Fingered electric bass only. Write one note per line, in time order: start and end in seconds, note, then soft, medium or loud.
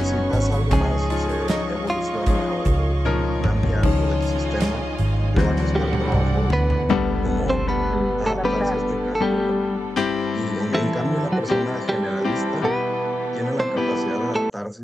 0.00 0.29 F#1 medium
0.33 0.72 G#1 medium
0.72 2.62 C#2 loud
2.66 3.41 C#2 medium
3.45 3.81 G#1 medium
3.83 4.95 C#2 medium
4.99 5.34 G#1 medium
5.37 6.09 D2 medium
6.13 6.48 C2 medium
6.51 6.87 D2 medium